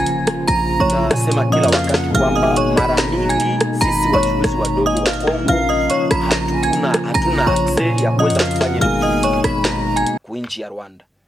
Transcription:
Already playing: grand piano C#3 F3 A#3 F4 A#4, analog synth pad C#3 F3 A#3 F4, synth bell G#5 G#6, impact
0.06 closed hi-hat
0.27 cross-stick, closed hi-hat
0.48 808-style bass A#1, synth bell A#5 A#6, flute A#5, closed hi-hat
0.80 808-style bass A#1, synth bell C#5 C#6
0.90 closed hi-hat
1.01 808-style bass B1
1.11 808-style bass A#2, flute G#5, cross-stick, closed hi-hat
1.31 closed hi-hat
1.50 grand piano C#3 F3 A#3 F4 A#4, synth bell D#5 D#6, flute F#5
1.63 808-style bass F2, closed hi-hat
1.68 closed hi-hat
1.73 flute F5, synth bell F5 F6, snare, clap, closed hi-hat
1.79 closed hi-hat
1.84 closed hi-hat
1.89 closed hi-hat
1.94 flute F#5, cross-stick, snare
2.10 grand piano B2 G#3 A#3
2.15 808-style bass G#1, analog synth pad B2 G#3 D#4, grand piano D#4 G#4, synth bell F5 F6, flute G#5, closed hi-hat
2.35 synth bell D#5 D#6
2.56 synth bell C#5 C#6, closed hi-hat
2.77 808-style bass G#1, synth bell B5 B6, flute B5, cross-stick, closed hi-hat
2.98 synth bell A#5 A#6, snare, clap, closed hi-hat
3.19 flute A#5
3.29 synth bell G#5 G#6, closed hi-hat
3.40 closed hi-hat
3.61 cross-stick, closed hi-hat
3.81 808-style bass G#1, synth bell A#5 A#6, flute B5, closed hi-hat
4.13 808-style bass G#1, synth bell C#5 C#6
4.23 closed hi-hat
4.44 808-style bass G#1, flute A#5, cross-stick, closed hi-hat
4.65 closed hi-hat
4.86 synth bell D#5 D#6, flute G#5
4.97 closed hi-hat
5.06 synth bell F5 F6, snare, clap, closed hi-hat
5.13 closed hi-hat
5.20 closed hi-hat
5.27 cross-stick
5.44 808-style bass A#1, grand piano C#3 F3 A#3, flute F5, closed hi-hat
5.48 analog synth pad C#3 F3 F4, grand piano F4 A#4, synth bell F5 F6
5.69 synth bell D#5 D#6
5.90 synth bell C#5 C#6, closed hi-hat
6.11 808-style bass A#1, flute A#5, synth bell B5 B6, cross-stick, closed hi-hat
6.31 synth bell A#5 A#6, snare, clap, closed hi-hat
6.53 flute G#5
6.63 synth bell G#5 G#6, closed hi-hat
6.73 closed hi-hat
6.94 cross-stick, closed hi-hat
7.14 808-style bass A#1, synth bell A#5 A#6, flute A#5, closed hi-hat
7.47 808-style bass A#1, synth bell C#5 C#6
7.56 closed hi-hat
7.68 808-style bass B1
7.77 808-style bass A#2, flute G#5, cross-stick, closed hi-hat
7.98 closed hi-hat
8.17 grand piano C#3 F3 A#3 F4 A#4, synth bell D#5 D#6, flute F#5
8.30 808-style bass F2, closed hi-hat
8.35 closed hi-hat
8.40 flute F5, synth bell F5 F6, snare, clap, closed hi-hat
8.45 closed hi-hat
8.51 closed hi-hat
8.56 closed hi-hat
8.61 flute F#5, cross-stick, snare
8.77 grand piano B2 G#3 A#3
8.81 808-style bass G#1, analog synth pad B2 G#3 A#3 D#4, grand piano D#4 G#4, synth bell F5 F6, flute G#5, closed hi-hat
9.02 synth bell D#5 D#6
9.23 synth bell C#5 C#6, closed hi-hat
9.44 808-style bass G#1, synth bell B5 B6, flute B5, cross-stick, closed hi-hat
9.65 synth bell A#5 A#6, snare, clap, closed hi-hat
9.86 flute A#5
9.96 synth bell G#5 G#6, closed hi-hat
10.06 closed hi-hat

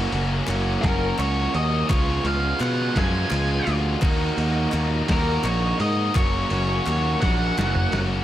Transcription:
Already playing: overdriven electric guitar F#2 C#3 F#3 A#3 C#4 F#4, tonewheel organ A#4 G#5 A#5 C#6
0.12 picked electric bass F#1, overdriven electric guitar F#3 A#3 C#4 F#4, ride
0.47 picked electric bass F#1, overdriven electric guitar F#3 A#3 C#4 F#4, clap, ride
0.82 picked electric bass F#1, distorted electric guitar F#2 C#3, overdriven electric guitar F#3 A#3 C#4 F#4, lead electric guitar A#4, kick, snare, ride
1.18 picked electric bass C#2, overdriven electric guitar F#3 A#3 C#4 F#4, lead electric guitar C#5, clap, ride
1.54 picked electric bass D#2, overdriven electric guitar F#3 A#3 C#4 F#4, lead electric guitar D#5, ride
1.88 picked electric bass C#2, overdriven electric guitar C#3 F3 G#3 B3 F4, distorted electric guitar C#4, tonewheel organ B4, lead electric guitar C#5, kick, clap, ride
2.24 picked electric bass C#2, overdriven electric guitar G#3 B3 F4, distorted electric guitar C#4, lead electric guitar F5, ride
2.59 picked electric bass B2, overdriven electric guitar F3 G#3 B3 F4, lead electric guitar F#5, clap, ride
2.94 picked electric bass F#2, distorted electric guitar C#3 F3 C#4, overdriven electric guitar G#3 B3 F4, kick, snare, ride
2.98 lead electric guitar G#5
3.13 clap
3.31 picked electric bass C#2, overdriven electric guitar F3 G#3 B3 F4, distorted electric guitar C#4, clap, ride
3.64 picked electric bass D2, overdriven electric guitar G#3 B3 F4, distorted electric guitar C#4, ride
4.01 picked electric bass D#2, overdriven electric guitar D#3 A#3 D#4 F#4, tonewheel organ A#4 D#5 D#6, kick, clap, crash
4.37 picked electric bass D#2, overdriven electric guitar A#3 D#4 F#4, ride
4.72 picked electric bass D#2, overdriven electric guitar D#3 A#3 D#4 F#4, clap, ride
5.08 picked electric bass D#2, distorted electric guitar D#3, overdriven electric guitar A#3 D#4 F#4, kick, snare, ride
5.12 lead electric guitar A#4
5.26 clap
5.43 picked electric bass A#1, overdriven electric guitar D#3 A#3 D#4 F#4, lead electric guitar C#5, clap, ride
5.79 picked electric bass G#2, overdriven electric guitar A#3 D#4 F#4, lead electric guitar D#5, ride
6.15 picked electric bass F#1, overdriven electric guitar F#2 C#3 F#3 A#3 C#4 F#4, lead electric guitar C#5, tonewheel organ F#5 C#6, kick, clap, ride
6.50 picked electric bass F#1, overdriven electric guitar F#3 A#3 C#4 F#4, ride
6.86 picked electric bass D#2, overdriven electric guitar F#3 A#3 C#4 F#4, clap, ride
7.21 picked electric bass A#1, distorted electric guitar F#2 C#3, overdriven electric guitar F#3 A#3 C#4 F#4, lead electric guitar F#5, kick, snare, ride
7.58 picked electric bass F#1, overdriven electric guitar F#3 A#3 C#4 F#4, snare, clap, ride
7.75 clap, mid tom
7.92 picked electric bass F#1, overdriven electric guitar F#3 A#3 C#4 F#4, snare, clap, ride

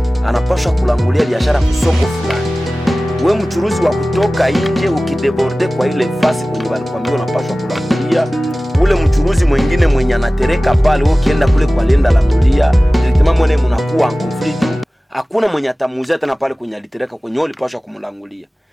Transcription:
Already playing: 808-style bass B1, felt piano B2 D#3 F#3 B3, clean electric guitar A4
0.04 closed hi-hat
0.14 felt piano B3, closed hi-hat
0.35 felt piano B2, clean electric guitar B4, closed hi-hat
0.46 closed hi-hat
0.56 felt piano D#3, clean electric guitar A4, closed hi-hat
0.67 808-style bass B1, closed hi-hat
0.77 felt piano F#3, closed hi-hat
0.88 closed hi-hat
0.98 808-style bass F#2, felt piano D#3, clean electric guitar B4, closed hi-hat
1.19 felt piano B2, clean electric guitar F#4, snare, closed hi-hat, reverse cymbal
1.30 closed hi-hat
1.40 808-style bass B1, felt piano D#3, snare, closed hi-hat
1.47 closed hi-hat
1.54 closed hi-hat
1.61 felt piano B3, clean electric guitar D#4, kick, closed hi-hat
1.72 closed hi-hat
1.82 808-style bass D#2, felt piano B3, snare, closed hi-hat
1.88 closed hi-hat
1.93 snare, closed hi-hat
1.98 closed hi-hat
2.03 felt piano E2, clean electric guitar A4, closed hi-hat, downlifter
2.14 closed hi-hat
2.24 felt piano B2, clean electric guitar G4, closed hi-hat
2.35 closed hi-hat
2.45 felt piano E3, closed hi-hat
2.56 closed hi-hat
2.66 felt piano B2, clean electric guitar B4, closed hi-hat
2.87 felt piano E2, clean electric guitar G4, snare, closed hi-hat
2.98 closed hi-hat
3.08 felt piano B2, closed hi-hat
3.19 closed hi-hat
3.29 felt piano G3, closed hi-hat
3.40 closed hi-hat
3.50 felt piano G3, closed hi-hat
3.71 felt piano E2, clean electric guitar A4, closed hi-hat
3.82 closed hi-hat
3.92 felt piano B2, clean electric guitar G4, closed hi-hat
4.03 closed hi-hat
4.13 felt piano E3, closed hi-hat
4.24 closed hi-hat
4.34 felt piano B2, clean electric guitar B4, open hi-hat
4.55 felt piano E2, clean electric guitar G4, snare, closed hi-hat
4.66 closed hi-hat
4.76 felt piano B2, snare, closed hi-hat
4.87 closed hi-hat
4.97 felt piano G3, clean electric guitar E4, closed hi-hat
5.08 closed hi-hat
5.18 felt piano G3, closed hi-hat
5.38 felt piano B2, clean electric guitar B4, closed hi-hat
5.50 closed hi-hat
5.60 felt piano D#3, clean electric guitar A4, closed hi-hat
5.71 closed hi-hat
5.81 felt piano F#3, closed hi-hat
5.91 closed hi-hat
6.02 felt piano D#3, clean electric guitar B4, closed hi-hat
6.23 felt piano B2, clean electric guitar A4, snare, closed hi-hat
6.34 closed hi-hat
6.44 felt piano D#3, closed hi-hat
6.54 closed hi-hat
6.65 felt piano B3, closed hi-hat
6.76 closed hi-hat
6.86 felt piano B3, closed hi-hat
7.07 felt piano B2, clean electric guitar B4, closed hi-hat
7.17 closed hi-hat
7.28 felt piano D#3, clean electric guitar A4, closed hi-hat
7.39 closed hi-hat
7.49 felt piano F#3, closed hi-hat
7.59 closed hi-hat
7.70 felt piano D#3, clean electric guitar B4, open hi-hat
7.90 felt piano B2, clean electric guitar F#4, snare, closed hi-hat
8.01 closed hi-hat
8.12 felt piano D#3, snare, closed hi-hat
8.19 closed hi-hat
8.26 closed hi-hat
8.32 felt piano B3, clean electric guitar D#4, closed hi-hat
8.44 closed hi-hat
8.54 felt piano B3, closed hi-hat
8.59 closed hi-hat
8.64 closed hi-hat
8.69 closed hi-hat
8.75 808-style bass E1, felt piano E2, clean electric guitar A4, kick, closed hi-hat
8.85 closed hi-hat
8.96 felt piano B2, clean electric guitar G4, closed hi-hat
9.06 808-style bass E1, kick, closed hi-hat
9.17 felt piano E3, closed hi-hat
9.27 closed hi-hat
9.38 808-style bass E1, felt piano B2, clean electric guitar B4, kick, closed hi-hat
9.58 felt piano E2, clean electric guitar G4, snare, closed hi-hat
9.69 closed hi-hat
9.79 808-style bass E1, felt piano B2, kick, closed hi-hat
9.90 closed hi-hat
10.00 felt piano G3, closed hi-hat
10.11 closed hi-hat
10.21 felt piano G3, closed hi-hat
10.42 felt piano E2, clean electric guitar A4, closed hi-hat
10.53 closed hi-hat
10.63 felt piano B2, clean electric guitar G4, closed hi-hat
10.74 808-style bass E1, kick, closed hi-hat
10.84 felt piano E3, closed hi-hat
10.95 closed hi-hat
11.05 808-style bass E1, felt piano B2, clean electric guitar B4, kick, open hi-hat
11.26 felt piano E2, clean electric guitar G4, snare, closed hi-hat
11.37 closed hi-hat
11.47 808-style bass G1, felt piano B2, kick, snare, closed hi-hat
11.58 closed hi-hat
11.68 felt piano G3, clean electric guitar E4, closed hi-hat
11.79 closed hi-hat
11.89 808-style bass B1, felt piano G3, kick, closed hi-hat
12.10 808-style bass B1, felt piano B2, clean electric guitar B4, kick, closed hi-hat
12.21 closed hi-hat
12.31 felt piano D#3, clean electric guitar A4, closed hi-hat
12.42 808-style bass B1, kick, closed hi-hat
12.52 felt piano F#3, closed hi-hat
12.63 closed hi-hat
12.73 808-style bass B1, felt piano D#3, clean electric guitar B4, kick, closed hi-hat
12.94 felt piano B2, clean electric guitar A4, snare, closed hi-hat
13.05 closed hi-hat
13.15 808-style bass B1, felt piano D#3, kick, closed hi-hat
13.26 closed hi-hat
13.36 felt piano B3, closed hi-hat
13.47 closed hi-hat
13.57 felt piano B3, closed hi-hat
13.78 felt piano B2, clean electric guitar B4, closed hi-hat
13.89 closed hi-hat
13.99 felt piano D#3, clean electric guitar A4, closed hi-hat
14.10 closed hi-hat
14.20 felt piano F#3, closed hi-hat
14.31 closed hi-hat
14.41 felt piano D#3, clean electric guitar B4, open hi-hat
14.62 felt piano B2, clean electric guitar F#4, snare
14.73 closed hi-hat

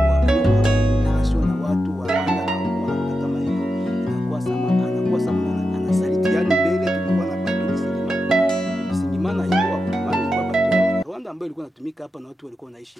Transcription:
Already playing: upright bass C#2, steel-string acoustic guitar F3 F4 G#4, resonator guitar played with a steel bar E5
0.22 steel-string acoustic guitar B3
0.28 resonator guitar played with a steel bar C#5
0.44 upright bass G#1, steel-string acoustic guitar G#2 F#4
0.64 steel-string acoustic guitar G#4, resonator guitar played with a steel bar C#5
1.05 steel-string acoustic guitar D#3
1.42 steel-string acoustic guitar F3
1.66 steel-string acoustic guitar F#2
2.05 steel-string acoustic guitar A#4, resonator guitar played with a steel bar A#4
2.09 resonator guitar played with a steel bar F#5
2.27 steel-string acoustic guitar F#3 E4, resonator guitar played with a steel bar F#5 A5
2.48 resonator guitar played with a steel bar A#5
2.64 steel-string acoustic guitar A#3
2.88 steel-string acoustic guitar C#3 A#4
3.46 steel-string acoustic guitar F#3 E4
3.86 steel-string acoustic guitar A#3
4.06 steel-string acoustic guitar B2
4.46 steel-string acoustic guitar F#4
4.68 steel-string acoustic guitar F#3 D#4
5.05 steel-string acoustic guitar A3
5.27 steel-string acoustic guitar F#2 F#4
5.88 steel-string acoustic guitar F#3 D#4
6.24 steel-string acoustic guitar A3, resonator guitar played with a steel bar C#5
6.45 steel-string acoustic guitar F#2
6.50 resonator guitar played with a steel bar E5
6.85 steel-string acoustic guitar A#4, resonator guitar played with a steel bar C#5
7.07 steel-string acoustic guitar F#3 E4
7.46 steel-string acoustic guitar A#3, resonator guitar played with a steel bar C#5
7.68 steel-string acoustic guitar C#3 A#4
8.10 resonator guitar played with a steel bar C#5
8.29 steel-string acoustic guitar F#3 C#4, resonator guitar played with a steel bar E5
8.49 steel-string acoustic guitar E4
8.66 steel-string acoustic guitar A#3
8.89 steel-string acoustic guitar F#2
9.28 steel-string acoustic guitar A#4
9.49 steel-string acoustic guitar F#3 E4, resonator guitar played with a steel bar A5
9.87 steel-string acoustic guitar A#3
9.93 resonator guitar played with a steel bar F#5
10.09 steel-string acoustic guitar C#3 A#4, resonator guitar played with a steel bar A5
10.32 resonator guitar played with a steel bar F#5
10.54 resonator guitar played with a steel bar E5
10.71 steel-string acoustic guitar F#3 E4, resonator guitar played with a steel bar E5

